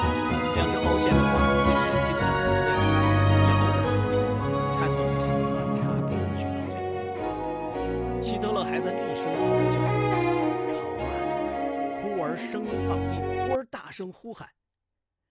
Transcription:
Already playing: bassoon B3, french horn section B3 D#4, trumpet section B4, clarinet B4, flute section D#6
0.02 cello section D#2, double bass section D#2, viola section B3 F#4, violin section B4 G#5
0.29 cello section D#2, double bass section D#2, viola section B3 F#4, violin section F5
0.55 cello section D#2, double bass section D#2, french horn section G#3 D#4, bassoon G#3, viola section B3 G#4, trumpet section B4, violin section F#5
0.83 cello section D#2, double bass section D#2, viola section B3 G#4
1.09 cello section C#2, double bass section C#2, timpani C#3, french horn section G#3 F4, viola section C#4 F4, clarinet C#5, trumpet section C#5, violin section G#5, flute section F6
1.36 cello section C#2, double bass section C#2, viola section C#4 F4, violin section C#6
1.64 cello section C#2, double bass section C#2, french horn section G#3 F4, viola section C#4 F4, trumpet section C#5, violin section D#5 B5
1.92 cello section C#2, double bass section C#2, viola section C#4 F4, violin section C#5
2.19 double bass section F#1, cello section F#2, bassoon A#3, french horn section A#3 F#4, viola section C#4 F#4, trumpet section C#5, violin section A#5, flute section F#6
2.46 double bass section F#1, cello section F#2, viola section C#4 F#4
2.73 double bass section G1, cello section G2, french horn section A#3 D#4, viola section C#4 D#4, trumpet section C#5, violin section D#5 G5, flute section D#6
3.01 violin section B5
3.28 french horn section A#3 D#4, viola section C#4 D#4, trumpet section C#5, violin section A#5
3.83 double bass section G#1, cello section G#2, bassoon B3, viola section B3 G#4, french horn section B3 D#4, violin section B4 G#5, clarinet B4, trumpet section B4
4.12 french horn section A#3, violin section F#5
4.39 double bass section C#2, timpani C#3, cello section C#3, french horn section G#3 C#4, bassoon C#4, viola section C#4 G#4, clarinet G#4, violin section C#5 F#5, trumpet section C#5, flute section C#6
4.48 timpani C#3
4.56 timpani C#3
4.64 timpani C#3
4.72 timpani C#3
4.80 timpani C#3
4.88 timpani C#3
4.96 timpani C#3, french horn section G#3 C#4, bassoon C#4, viola section C#4 G#4, trumpet section C#5, violin section F5
5.04 timpani C#3
5.12 timpani C#3
5.25 timpani C#3, bassoon F4
5.35 timpani C#3
5.51 timpani C#3, bassoon D#4
5.59 timpani C#3
5.66 timpani C#3
5.74 timpani C#3
5.82 timpani C#3
5.90 timpani C#3
5.97 timpani C#3
6.10 double bass section F#2, timpani F#2, bassoon A#3, cello section C#4, viola section F#4, violin section A#4 C#5, clarinet C#5, flute section F#5
6.38 bassoon G#3
6.65 bassoon F#3, cello section F#4, clarinet A#4, french horn section B4, flute section F#5
6.92 bassoon A#3, french horn section A#4
7.18 double bass section G#1, bassoon B3, cello section D#4, viola section F4, french horn section G#4, clarinet B4, violin section B4 C#5, flute section G#5
7.46 bassoon B3, french horn section F4
7.72 double bass section A#1, bassoon A#3, cello section C#4, french horn section F#4, viola section F#4, violin section A#4 C#5, clarinet C#5, flute section F#5
8.00 cello section B3
8.27 cello section A#3, bassoon C#4, clarinet D#5, flute section F#5
8.54 clarinet C#5
8.79 bassoon A#3, cello section C#4, french horn section G#4, clarinet C#5, flute section F5
9.07 french horn section A#4, flute section F#5
9.33 double bass section B1, bassoon G#3, cello section D#4, french horn section F#4, viola section F#4, violin section G#4 D#5, clarinet B4, flute section G#5
9.61 bassoon F#3, french horn section G#4
9.88 bassoon B3, french horn section D#4, cello section G#4
10.16 cello section F4
10.42 bassoon A#3, cello section D#4, french horn section F#4, clarinet D#5, flute section F#5
10.70 french horn section G#4
10.97 double bass section C#2, bassoon G#3, cello section D#4, french horn section F4, viola section F4, violin section G#4 C#5, clarinet C#5, flute section F5
11.53 cello section C#4, french horn section A#4
11.82 french horn section G#4
12.09 french horn section F#4
12.26 cello section B3
12.38 cello section A#3, french horn section F4
12.53 cello section B3
12.65 double bass section F#1, bassoon A#3, cello section C#4, viola section F#4, french horn section A#4, violin section A#4 C#5, clarinet C#5, flute section F#5
13.20 cello section F#4, french horn section G#4
13.48 french horn section A#4

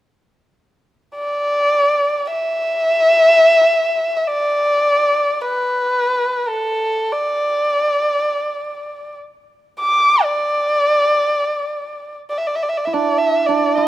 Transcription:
1.16 erhu D5
2.31 erhu E5
4.16 erhu E5
4.27 erhu D5
5.42 erhu B4
6.48 erhu A4
7.13 erhu D5
9.81 erhu D6
10.23 erhu D5
12.30 erhu D5
12.38 erhu E5
12.47 erhu D5
12.55 erhu E5
12.63 erhu D5
12.69 erhu E5
12.77 erhu D5
12.85 hammered dulcimer E4, erhu E5
12.93 hammered dulcimer D4, erhu D5
13.18 erhu E5
13.46 hammered dulcimer D4, erhu D5
13.76 hammered dulcimer E4, erhu E5

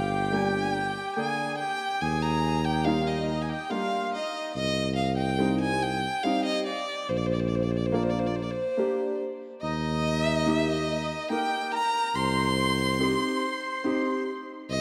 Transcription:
Already playing: tuba G1, accordion G4, violin G5
0.31 upright piano G3 A#3 D4
1.16 upright piano D3 A#3 D4, accordion G#4, violin G#5
1.58 accordion G4, violin G5
2.01 tuba D#2, accordion G#4, violin G#5
2.22 violin A#5
2.65 accordion G4, violin G5
2.85 upright piano G3 A#3 D#4, accordion F4, violin F5
3.06 accordion D#4, violin D#5
3.42 violin G#5
3.48 accordion G4, violin G5
3.70 upright piano G3 A#3 D4, accordion F4, violin F5
4.13 accordion D#4, violin D#5
4.54 tuba C2, violin D#5
4.96 violin F5
5.17 violin G5
5.38 upright piano G3 C4 D#4
5.61 violin G#5
5.82 violin G5
6.23 upright piano G3 C4 D#4, violin F5
6.45 violin D#5
6.67 violin D5
7.09 tuba A#1, violin C5
7.17 violin D5
7.26 violin C5
7.33 violin D5
7.40 violin C5
7.48 violin D5
7.55 violin C5
7.63 violin D5
7.71 violin C5
7.77 violin D5
7.86 violin C5
7.92 upright piano A#3 D4 F4, violin D5
8.03 violin C5
8.10 violin D5
8.19 violin C5
8.27 violin D5
8.35 violin C5
8.42 violin D5
8.51 violin C5
8.77 upright piano A#3 D4 G4
9.61 tuba D#2, accordion D#4, violin D#5
10.20 violin E5
10.36 violin D#5
10.46 upright piano A#3 D#4 G4
10.53 violin E5
10.69 violin D#5
11.30 upright piano A#3 D#4 A#4, accordion G4, violin G5
11.72 accordion A#4, violin A#5
12.15 tuba C2, accordion C5, violin C6
12.99 upright piano C4 D#4 G4
13.84 upright piano C4 D#4 G4
14.70 tuba C2, violin D#5

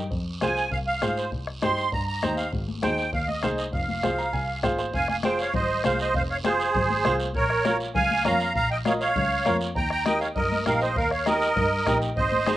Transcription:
0.11 double bass F2, bombo low, high conga, long guiro
0.41 double bass C2, upright piano F4 G#4 C5, accordion G#5, bombo rim, high conga, short guiro
0.57 short guiro
0.72 double bass C2, accordion F5, bombo low, high conga, long guiro
0.87 accordion F5
1.01 double bass G#2, upright piano F4 G#4 C5, bombo rim, high conga, short guiro
1.17 accordion C5, short guiro
1.32 double bass C2, bombo low, high conga, long guiro
1.47 bombo rim
1.62 double bass G2, upright piano D#4 G4 C5, accordion C6, bombo rim, high conga, short guiro
1.77 short guiro
1.92 double bass G2, accordion A#5, bombo low, high conga, long guiro
2.07 accordion A#5
2.22 double bass D#2, upright piano D#4 G4 C5, bombo rim, high conga, short guiro
2.37 accordion F5, short guiro
2.52 double bass G#1, bombo low, high conga, long guiro
2.68 high conga
2.83 double bass D#2, upright piano D#4 G#4 C5, accordion G5, bombo rim, high conga, short guiro
2.98 short guiro
3.13 double bass D#2, accordion F5, bombo low, high conga, long guiro
3.28 accordion D#5, high conga
3.42 double bass C2, upright piano D#4 G#4 C5, accordion F5, bombo rim, high conga, short guiro
3.58 accordion D#5, short guiro
3.73 double bass F1, accordion F5, bombo low, high conga, long guiro
3.89 high conga
4.03 double bass C2, upright piano F4 G#4 C5, bombo rim, high conga, short guiro
4.18 upright piano A#5, short guiro
4.33 double bass C2, upright piano G#5, bombo low, high conga, long guiro
4.63 double bass G#1, upright piano F4 G#4 C5 F5, bombo low, bombo rim, high conga, short guiro
4.78 upright piano C5, short guiro
4.93 double bass F1, accordion F5 G#5, bombo low, high conga, long guiro
5.08 accordion F5 G#5, bombo rim, high conga
5.23 upright piano F4 G#4 C5, accordion C5 G5, bombo rim, high conga, short guiro
5.39 accordion C#5 F5, short guiro
5.54 double bass G#1, accordion C5 D#5, bombo low, high conga, low conga, long guiro
5.84 double bass C2, upright piano F4 G#4 C5, accordion C5 F5, bombo rim, high conga, short guiro
5.99 accordion C5 D#5, short guiro
6.14 double bass F1, accordion C5 F5, bombo low, high conga, long guiro
6.30 accordion C#5 F5
6.44 upright piano F4 G#4 C5, accordion G#4 C5, bombo rim, high conga, short guiro
6.60 short guiro
6.75 double bass G#1, bombo low, high conga, low conga, long guiro
6.90 high conga
7.05 double bass C2, upright piano F4 G#4 C5, bombo rim, high conga, short guiro
7.20 short guiro
7.35 double bass A#1, accordion A#4 C#5, bombo low, high conga, long guiro
7.50 bombo rim
7.65 upright piano F4 A#4 C#5, bombo rim, high conga, short guiro
7.80 short guiro
7.95 double bass C#2, accordion F5 G#5, bombo low, high conga, low conga, long guiro
8.10 high conga
8.25 double bass F2, upright piano F4 A#4 C#5, accordion F5 A#5, bombo rim, high conga, low conga, short guiro
8.40 short guiro
8.55 double bass A#1, accordion F5 A#5, bombo low, high conga, long guiro
8.71 accordion D#5 G5
8.85 upright piano F4 A#4 D#5, accordion C#5 F5, bombo rim, high conga, short guiro
9.00 accordion C#5 F5, short guiro
9.15 double bass C#2, bombo low, high conga, low conga, long guiro
9.46 double bass F2, upright piano F4 A#4 C#5, bombo rim, high conga, short guiro
9.61 short guiro
9.76 double bass D#2, accordion G5 A#5, bombo low, high conga, long guiro
9.90 accordion G5 A#5, bombo rim
10.05 upright piano D#4 G4 A#4, accordion D#5 G5, bombo rim, high conga, short guiro
10.20 accordion C#5 F5, short guiro
10.35 double bass G2, accordion A#4 D#5, bombo low, high conga, low conga, long guiro
10.52 high conga
10.66 double bass A#1, upright piano D#4 G4 A#4, accordion A#4 F5, bombo rim, high conga, short guiro
10.81 accordion C5 D#5, short guiro
10.96 double bass D#2, accordion A#4 F5, bombo low, high conga, long guiro
11.11 accordion C#5 F5, bombo rim
11.26 upright piano D#4 G4 A#4, accordion A#4 D#5, bombo rim, high conga, short guiro
11.42 short guiro
11.56 double bass G2, bombo low, high conga, low conga, long guiro
11.86 double bass A#1, upright piano D#4 G4 A#4, bombo low, bombo rim, high conga, short guiro
12.02 short guiro
12.16 double bass G#1, accordion C5 D#5, bombo low, high conga, long guiro
12.32 high conga
12.47 upright piano D#4 G#4 C5, bombo rim, high conga, short guiro

